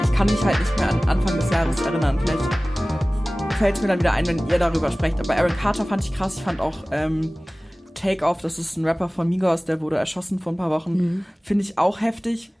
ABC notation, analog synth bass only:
X:1
M:4/4
L:1/16
Q:"Swing 16ths" 1/4=121
K:Bb
V:1 name="Analog synth bass" clef=bass
B,,,2 z B,,, z2 E,,, B,,, B,,, B,,, z B,,, z C, z2 | C,,2 z C,, z2 F,,, E,, z3 E,, E,, z3 | B,,,2 z B,,, z2 E,,, B,,, z B,,, z B,,, z C, z2 | C,,2 z C,, z2 F,,, E,, z3 E,, z _A,, z2 |
B,,,2 z B,,, z2 E,,, B,,, z B,,, z B,,, z C, z2 | C,,2 z C,, z2 F,,, E,, z3 F,,, F,,,2 z C,, |]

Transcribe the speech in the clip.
Ich kann mich halt nicht mehr an Anfang des Jahres erinnern. Vielleicht fällt es mir dann wieder ein, wenn ihr darüber sprecht. Aber Aaron Carter fand ich krass. Ich fand auch ähm, Take Off, das ist ein Rapper von Migos, der wurde erschossen vor ein paar Wochen. Mhm. Finde ich auch heftig.